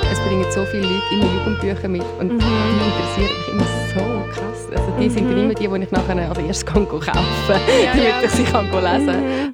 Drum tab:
RD |xxxxxxxxxxxx|xxxxxxxxxxxx|
SD |---o-o---o--|---o-----o--|
BD |o-----o-o---|o----oo-o---|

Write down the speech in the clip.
Es bringen so viele Leute immer Jugendbücher mit und Mhm. die interessieren mich immer so krass. Also die sind dann Mhm. immer die, die ich nachher als erstes kann kaufen kann, Ja, damit ja. ich sie kann lesen kann. Mhm.